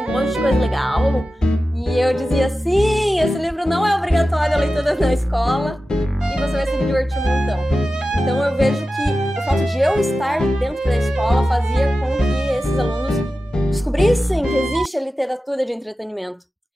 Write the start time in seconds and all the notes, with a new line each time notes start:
0.06 B1 B2 F#3 A3 D#4 F#4 C#5
0.34 A3 D#4 F#4 B4
0.51 C2 B2 F#3 A3 D#4 F#4 A4
0.95 C#2 B2 F#3 A3 D#4 F#4
1.26 muted upright bass stroke
1.41 D#2 B2 F#3 A3 D#4 F#4
1.86 E2 E3 B3 D4 G#4
2.13 B3 D4 G#4
2.30 D2 E3 B3 D4 G#4
2.75 C2 C3 G3 A#3 E4 G4
3.20 E2 C3 G3 A#3 E4 G4
3.49 muted upright bass stroke
3.65 F2 F3 C4 D#4 G#4
4.10 D#2 F3 C4 D#4 G#4
4.41 F5
4.55 C2 F3 C4 D#4 G#4 D#5
4.88 C5
5.00 A#1 F3 C4 D#4 G#4
5.45 G#1 D#3 F#3 C4 D#4 G#4
5.90 F#1 D#3 F#3 C4 D#4 G#4
6.21 F5
6.34 G#1 D#3 F#3 C4 D#4 G#4 D#5
6.66 C5
6.79 C2 D#3 F#3 C4 D#4 G#4
7.11 G5
7.24 C#2 C#3 G#3 C4 F4 G#4 G#5
7.57 C5
7.70 D#2 C#3 G#3 C4 F4 G#4 D#5
8.01 G#5
8.14 F2 C#3 G#3 C4 F4 G#4 G5
8.45 C5
8.60 G#2 C#3 G#3 C4 F4 G#4 D#5
8.90 G#5
9.05 G2 C3 G3 C4 E4 G4 G5
9.36 F5
9.50 F2 C3 G3 C4 E4 G4 E5
9.81 C#5
9.95 E2 C3 G3 C4 E4 G4 C5
10.27 E4
10.39 C2 C3 G3 C4 E4 G4
10.69 C5, muted upright bass stroke
10.85 C#2 C#3 G#3 C#4 F4 G#4 C#5
11.15 C5
11.30 D2 C#3 G#3 C#4 F4 G#4 A#4
11.61 A4
11.74 C#2 C#3 G#3 C#4 F4 G#4
12.06 C5
12.19 C2 C#3 G#3 C#4 F4 G#4 D#5
12.51 D5
12.63 A#1 D3 F3 A#3 D4 G4
13.08 G#1 D3 F3 A#3 D4 G4
13.53 G1 D3 F3 A#3 D4 G4
13.98 A#1 D3 F3 A#3 D4 G4
14.43 C2 C3 G3 A#3 E4 G4 C6
14.75 B5